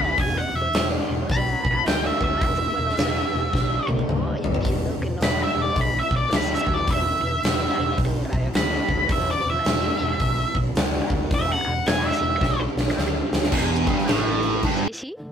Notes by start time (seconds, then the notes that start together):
Already playing: D2 B5
0.18 E1 G#5, kick, open hi-hat
0.37 F#5
0.53 E1 E5
0.73 E1, snare, open hi-hat
1.09 E1
1.29 B1 B5, kick, open hi-hat
1.65 B1, kick
1.86 D2 G5, snare, open hi-hat
2.06 E5
2.20 D2 E5, kick
2.41 E1, kick, open hi-hat
2.77 E1
2.89 snare
2.97 E1, snare, open hi-hat
3.33 E1
3.53 B1, kick, snare
3.88 B1, high tom
3.99 high tom
4.08 D2, mid tom
4.43 D2, floor tom
4.54 floor tom
4.65 E1, kick, open hi-hat
4.99 E1
5.20 E1 B5, snare, open hi-hat
5.43 E5
5.54 E1
5.62 D5
5.76 B1, kick, open hi-hat
5.81 B5
5.99 E5
6.11 B1, kick
6.16 D5
6.31 D2, snare, open hi-hat
6.36 B5
6.55 E5
6.66 D2, kick
6.74 D5
6.88 E1 E5, kick, open hi-hat
7.21 E1
7.42 E1, snare, open hi-hat
7.77 E1
7.98 B1, kick, open hi-hat
8.33 B1, kick
8.54 D2 B5, snare, open hi-hat
8.89 D2, kick
9.09 E1 E5, kick, open hi-hat
9.31 D5
9.43 E1
9.50 E5
9.65 E1, snare, open hi-hat
10.00 E1
10.20 B1, kick, open hi-hat
10.54 B1, kick
10.75 D2, snare, open hi-hat
11.10 D2, kick
11.31 E1 E5, kick, open hi-hat
11.51 F#5
11.66 E1
11.86 E1 G#5, snare, open hi-hat
12.06 E5
12.21 E1
12.41 B1, kick, snare
12.76 B1, snare
12.88 snare
12.97 D2, snare
13.32 D2, snare
13.43 snare
13.52 E1 E2, kick, crash
13.87 G1 G2, kick, crash
13.99 snare
14.08 A1 A2, snare, crash
14.43 crash
14.63 G1 G2, kick, crash